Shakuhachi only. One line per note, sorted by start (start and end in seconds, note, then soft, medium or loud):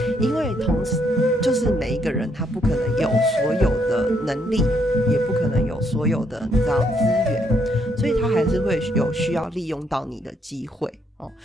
0.00 0.19 B4 medium
0.19 0.62 A4 medium
0.60 0.70 C#5 medium
0.68 2.15 B4 medium
2.65 3.02 B4 medium
3.00 3.39 E5 medium
3.37 3.62 C#5 medium
3.61 4.10 B4 medium
4.09 4.57 A4 medium
4.58 6.00 B4 medium
6.53 6.83 B4 medium
6.82 6.91 F#5 medium
6.89 7.28 E5 medium
7.26 7.44 C#5 medium
7.44 7.52 C#5 medium
7.50 7.99 B4 medium
8.00 8.50 A4 medium
8.48 9.44 B4 medium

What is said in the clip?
因为同时就是每一个人他不可能有所有的能力，也不可能有所有的你知道资源，所以他还是会有需要利用到你的机会哦。